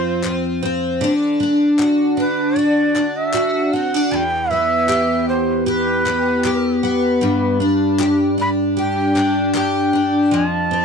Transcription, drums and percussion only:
0.24 clap
1.79 clap
2.96 clap
3.34 clap
4.89 clap
6.06 clap
6.44 clap
7.99 clap
9.17 clap
9.55 clap

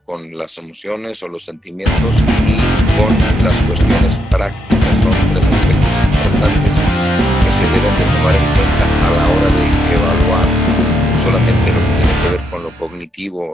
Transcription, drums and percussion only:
1.88 kick, crash
1.98 kick
2.08 crash
2.18 kick
2.28 snare, crash
2.39 kick
2.48 kick, crash
2.59 kick
2.69 crash
2.79 kick
2.89 kick, crash
2.99 kick
3.10 snare, crash
3.20 kick
3.30 kick, crash
3.40 kick
3.50 kick, crash
3.61 kick
3.71 crash
3.81 kick
3.90 snare, crash
4.01 kick
4.11 crash
4.31 kick, crash
4.52 crash
4.72 snare, crash
4.82 kick
4.92 kick, crash
5.02 kick
5.12 kick, crash
5.22 kick
5.32 crash
5.43 kick
5.52 snare, crash
5.63 kick
5.73 kick, crash
5.83 kick
5.93 crash
6.04 kick
6.14 kick, crash
6.25 kick
6.34 snare, crash
6.45 kick
6.55 kick, crash
6.66 kick
6.76 kick, crash
6.88 kick
6.99 crash
7.19 snare, crash
7.42 kick, crash
7.64 snare
7.76 snare
7.98 high tom
8.09 mid tom
8.32 floor tom
8.44 floor tom
8.56 kick, crash
8.79 kick, crash
8.91 crash
9.03 kick, crash
9.15 crash
9.26 kick, crash
9.38 crash
9.50 kick, crash
9.62 crash
9.73 kick, crash
9.85 crash
9.97 kick, crash
10.08 crash
10.20 kick, crash
10.33 crash
10.43 kick, crash
10.56 crash
10.67 snare
10.79 snare
10.91 high tom
11.03 high tom
11.15 high tom
11.27 mid tom
11.39 mid tom
11.50 mid tom
11.62 mid tom
11.74 mid tom
11.86 floor tom
11.97 floor tom
12.04 kick, snare, crash

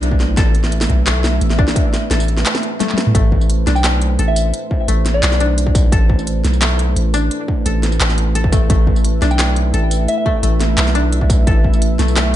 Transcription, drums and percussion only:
0.03 closed hi-hat
0.12 kick
0.20 snare
0.37 kick, snare, closed hi-hat
0.55 closed hi-hat
0.64 snare
0.72 closed hi-hat
0.81 snare, tambourine
0.89 kick, closed hi-hat
1.07 clap, snare, closed hi-hat
1.24 snare, tambourine
1.41 closed hi-hat
1.50 snare
1.59 kick
1.68 snare
1.76 kick, closed hi-hat
1.94 snare, closed hi-hat, tambourine
2.11 snare, closed hi-hat
2.20 tambourine
2.28 closed hi-hat
2.37 snare
2.46 clap, closed hi-hat
2.55 snare
2.63 closed hi-hat
2.80 snare, closed hi-hat, high tom
2.89 clap
2.94 high tom
2.98 snare, closed hi-hat
3.07 mid tom
3.15 kick, closed hi-hat
3.32 kick
3.41 tambourine
3.50 closed hi-hat
3.67 snare, closed hi-hat, tambourine
3.76 tambourine
3.84 clap, snare, closed hi-hat
4.02 closed hi-hat
4.19 closed hi-hat
4.36 closed hi-hat, tambourine
4.54 closed hi-hat
4.71 kick
4.88 closed hi-hat
5.06 snare, closed hi-hat
5.23 clap, closed hi-hat
5.32 snare
5.40 closed hi-hat
5.58 closed hi-hat
5.67 kick
5.75 kick, closed hi-hat, tambourine
5.92 kick, closed hi-hat
6.10 kick
6.19 tambourine
6.27 closed hi-hat
6.45 snare, closed hi-hat, tambourine
6.53 tambourine
6.62 clap, snare, closed hi-hat
6.79 closed hi-hat
6.96 closed hi-hat
7.14 closed hi-hat, tambourine
7.31 closed hi-hat
7.48 kick
7.66 closed hi-hat
7.83 snare, closed hi-hat
7.92 tambourine
8.01 clap, closed hi-hat
8.10 snare
8.18 closed hi-hat
8.35 closed hi-hat
8.44 kick
8.52 kick, closed hi-hat, tambourine
8.70 kick, closed hi-hat
8.87 kick
8.96 tambourine
9.04 closed hi-hat
9.22 snare, closed hi-hat, tambourine
9.31 tambourine
9.39 clap, snare, closed hi-hat
9.56 closed hi-hat
9.74 closed hi-hat
9.91 closed hi-hat, tambourine
10.08 closed hi-hat
10.26 kick
10.43 closed hi-hat
10.61 snare, closed hi-hat
10.78 clap, closed hi-hat
10.87 snare
10.95 closed hi-hat
11.12 closed hi-hat
11.21 kick
11.30 kick, closed hi-hat, tambourine
11.47 kick, closed hi-hat
11.64 kick
11.73 tambourine
11.82 closed hi-hat
11.99 snare, closed hi-hat, tambourine
12.08 tambourine
12.17 clap, snare, closed hi-hat

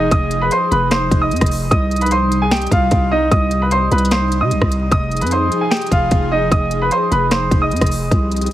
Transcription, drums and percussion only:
0.11 kick, closed hi-hat
0.31 closed hi-hat
0.51 closed hi-hat
0.72 closed hi-hat
0.91 finger snap, cross-stick, snare, closed hi-hat
1.11 kick, closed hi-hat
1.31 closed hi-hat
1.36 closed hi-hat
1.41 kick, cross-stick, closed hi-hat
1.46 closed hi-hat
1.51 open hi-hat
1.71 kick, closed hi-hat
1.91 closed hi-hat
1.96 closed hi-hat
2.01 closed hi-hat
2.06 closed hi-hat
2.11 closed hi-hat
2.32 closed hi-hat
2.51 finger snap, snare, closed hi-hat
2.56 closed hi-hat
2.61 closed hi-hat
2.67 closed hi-hat
2.71 kick, closed hi-hat
2.91 kick, closed hi-hat
3.31 kick, closed hi-hat
3.51 closed hi-hat
3.71 closed hi-hat
3.92 closed hi-hat
3.98 closed hi-hat
4.05 closed hi-hat
4.11 finger snap, snare, closed hi-hat
4.32 closed hi-hat
4.51 closed hi-hat
4.61 kick, cross-stick
4.72 closed hi-hat
4.92 kick, closed hi-hat
5.12 closed hi-hat
5.17 closed hi-hat
5.21 closed hi-hat
5.27 closed hi-hat
5.31 closed hi-hat
5.52 closed hi-hat
5.71 finger snap, snare, closed hi-hat
5.76 closed hi-hat
5.81 closed hi-hat
5.87 closed hi-hat
5.91 kick, closed hi-hat
6.11 kick, closed hi-hat
6.51 kick, closed hi-hat
6.71 closed hi-hat
6.91 closed hi-hat
7.12 closed hi-hat
7.31 finger snap, cross-stick, snare, closed hi-hat
7.51 kick, closed hi-hat
7.71 closed hi-hat
7.76 closed hi-hat
7.81 kick, cross-stick, closed hi-hat
7.86 closed hi-hat
7.91 open hi-hat
8.11 kick, closed hi-hat
8.31 closed hi-hat
8.36 closed hi-hat
8.41 closed hi-hat
8.46 closed hi-hat

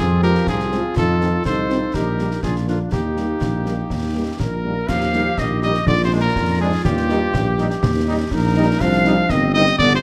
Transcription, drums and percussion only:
0.22 snare
0.35 snare
0.47 concert bass drum, snare
0.60 snare
0.72 snare
0.96 concert bass drum, snare, crash
1.21 snare
1.45 concert bass drum, snare
1.70 snare
1.94 concert bass drum, snare
2.19 snare
2.31 snare
2.43 concert bass drum, snare
2.56 snare
2.68 snare
2.92 concert bass drum, snare
3.17 snare
3.41 concert bass drum, snare
3.66 snare
3.90 concert bass drum, snare
4.40 concert bass drum, snare
4.89 concert bass drum, snare, crash
5.01 snare
5.13 snare
5.38 concert bass drum, snare
5.62 snare
5.74 snare
5.87 concert bass drum, snare
6.36 concert bass drum, snare
6.85 concert bass drum, snare
6.97 snare
7.09 snare
7.34 concert bass drum, snare
7.58 snare
7.70 snare
7.83 concert bass drum, snare
8.31 concert bass drum, snare
8.80 concert bass drum, snare, crash
8.93 snare
9.05 snare
9.30 concert bass drum, snare
9.54 snare
9.66 snare
9.79 concert bass drum, snare

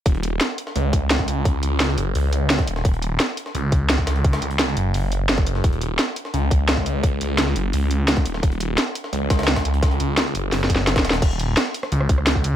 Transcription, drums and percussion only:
0.06 kick, closed hi-hat
0.15 closed hi-hat
0.23 closed hi-hat
0.41 snare, closed hi-hat
0.58 closed hi-hat
0.67 snare
0.76 closed hi-hat
0.93 kick, closed hi-hat
1.10 snare, closed hi-hat
1.19 kick
1.28 closed hi-hat
1.45 kick, closed hi-hat
1.63 closed hi-hat
1.80 snare, closed hi-hat
1.89 snare
1.98 closed hi-hat
2.15 closed hi-hat, open hi-hat
2.33 closed hi-hat
2.50 snare, closed hi-hat
2.59 kick, closed hi-hat
2.67 closed hi-hat
2.76 snare
2.85 kick, closed hi-hat
2.94 closed hi-hat
3.02 closed hi-hat
3.20 snare, closed hi-hat
3.37 closed hi-hat
3.46 snare
3.55 closed hi-hat
3.72 kick, closed hi-hat
3.90 snare, closed hi-hat
3.98 kick
4.07 snare, closed hi-hat
4.16 closed hi-hat
4.24 kick, closed hi-hat
4.33 snare, closed hi-hat
4.42 closed hi-hat
4.51 closed hi-hat
4.59 snare, closed hi-hat
4.68 snare
4.77 closed hi-hat
4.94 closed hi-hat, open hi-hat
5.12 closed hi-hat
5.29 snare, closed hi-hat
5.38 kick
5.47 closed hi-hat
5.55 snare
5.64 kick, closed hi-hat
5.73 closed hi-hat
5.81 closed hi-hat
5.99 snare, closed hi-hat
6.16 closed hi-hat
6.25 snare
6.34 closed hi-hat
6.51 kick, closed hi-hat
6.69 snare, closed hi-hat
6.77 kick
6.86 closed hi-hat
7.03 kick, closed hi-hat
7.21 closed hi-hat
7.38 snare, closed hi-hat
7.47 snare
7.56 closed hi-hat
7.73 closed hi-hat, open hi-hat
7.91 closed hi-hat
8.08 snare, closed hi-hat
8.17 kick, closed hi-hat
8.25 closed hi-hat
8.34 snare
8.43 kick, closed hi-hat
8.52 closed hi-hat
8.60 closed hi-hat
8.78 snare, closed hi-hat
8.95 closed hi-hat
9.04 snare
9.13 closed hi-hat
9.30 kick, snare, closed hi-hat
9.39 snare, closed hi-hat
9.43 snare, closed hi-hat
9.48 snare, closed hi-hat
9.56 kick, snare, closed hi-hat
9.65 closed hi-hat
9.74 closed hi-hat
9.83 kick, snare, closed hi-hat
9.91 closed hi-hat
10.00 closed hi-hat
10.17 snare, closed hi-hat
10.26 snare
10.35 closed hi-hat
10.52 snare, closed hi-hat, open hi-hat
10.64 snare
10.70 kick, closed hi-hat
10.76 snare
10.87 snare, closed hi-hat
10.96 kick, snare, closed hi-hat
10.99 snare
11.05 snare, closed hi-hat
11.10 snare
11.13 snare, closed hi-hat
11.22 kick, closed hi-hat, crash
11.31 closed hi-hat
11.40 closed hi-hat
11.57 snare, closed hi-hat
11.74 closed hi-hat
11.83 cross-stick, snare
11.92 closed hi-hat
12.01 cross-stick
12.09 kick, closed hi-hat
12.18 cross-stick
12.27 snare, closed hi-hat
12.35 kick
12.44 closed hi-hat

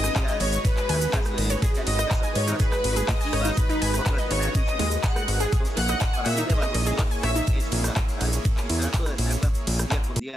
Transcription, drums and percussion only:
0.04 cross-stick, snare, closed hi-hat, shaker
0.16 kick, snare, clap, closed hi-hat, ride, shaker
0.28 snare, closed hi-hat, shaker
0.40 open hi-hat, ride
0.53 closed hi-hat, shaker
0.65 kick, closed hi-hat, ride, shaker
0.77 clap, shaker
0.89 open hi-hat, ride
1.01 closed hi-hat, shaker
1.13 kick, snare, clap, closed hi-hat, ride, shaker
1.25 cross-stick, snare, closed hi-hat, shaker
1.38 open hi-hat, ride
1.49 closed hi-hat, ride, shaker
1.62 kick, closed hi-hat, ride, shaker
1.74 snare, closed hi-hat, shaker
1.87 open hi-hat, ride
1.99 cross-stick, snare, closed hi-hat, shaker
2.11 kick, snare, clap, closed hi-hat, ride, shaker
2.23 closed hi-hat, shaker
2.35 open hi-hat, ride
2.48 closed hi-hat, shaker
2.60 kick, closed hi-hat, ride, shaker
2.72 cross-stick, clap, shaker
2.84 open hi-hat, ride
2.96 closed hi-hat, shaker
3.09 kick, snare, clap, closed hi-hat, open hi-hat, ride, shaker
3.20 closed hi-hat, shaker
3.33 cross-stick, snare, open hi-hat, ride
3.45 snare, closed hi-hat, shaker
3.57 kick, closed hi-hat, ride, shaker
3.70 closed hi-hat, shaker
3.82 open hi-hat, ride
3.94 cross-stick, snare, closed hi-hat, shaker
4.06 kick, snare, clap, closed hi-hat, ride, shaker
4.18 snare, closed hi-hat, shaker
4.31 open hi-hat, ride
4.42 closed hi-hat, shaker
4.55 kick, closed hi-hat, ride, shaker
4.67 clap, shaker
4.79 open hi-hat, ride
4.91 closed hi-hat, shaker
5.03 kick, snare, clap, closed hi-hat, ride, shaker
5.16 cross-stick, snare, closed hi-hat, shaker
5.28 open hi-hat, ride
5.40 closed hi-hat, ride, shaker
5.52 kick, closed hi-hat, ride, shaker
5.65 snare, closed hi-hat, shaker
5.77 open hi-hat, ride
5.89 cross-stick, snare, closed hi-hat, shaker
6.00 kick, snare, clap, closed hi-hat, ride, shaker
6.14 closed hi-hat, shaker
6.25 open hi-hat, ride
6.37 closed hi-hat, shaker
6.49 kick, closed hi-hat, ride, shaker
6.62 cross-stick, clap, shaker
6.74 open hi-hat, ride
6.86 closed hi-hat, shaker
6.99 kick, snare, clap, closed hi-hat, open hi-hat, ride, shaker
7.11 closed hi-hat, shaker
7.23 cross-stick, snare, open hi-hat, ride
7.36 snare, closed hi-hat, shaker
7.47 kick, closed hi-hat, ride, shaker
7.60 closed hi-hat, shaker
7.72 open hi-hat, ride
7.84 cross-stick, snare, closed hi-hat, shaker
7.96 kick, snare, clap, closed hi-hat, ride, shaker
8.08 snare, closed hi-hat, shaker
8.21 open hi-hat, ride
8.33 closed hi-hat, shaker
8.45 kick, closed hi-hat, ride, shaker
8.57 clap, shaker
8.69 open hi-hat, ride
8.82 closed hi-hat, shaker
8.93 kick, snare, clap, closed hi-hat, ride, shaker
9.06 cross-stick, snare, closed hi-hat, shaker
9.18 open hi-hat, ride
9.31 closed hi-hat, ride, shaker
9.43 kick, closed hi-hat, ride, shaker
9.54 closed hi-hat, shaker
9.67 open hi-hat, ride
9.79 cross-stick, closed hi-hat, shaker
9.92 kick, clap, closed hi-hat, ride, shaker
10.04 closed hi-hat, shaker
10.16 open hi-hat, ride

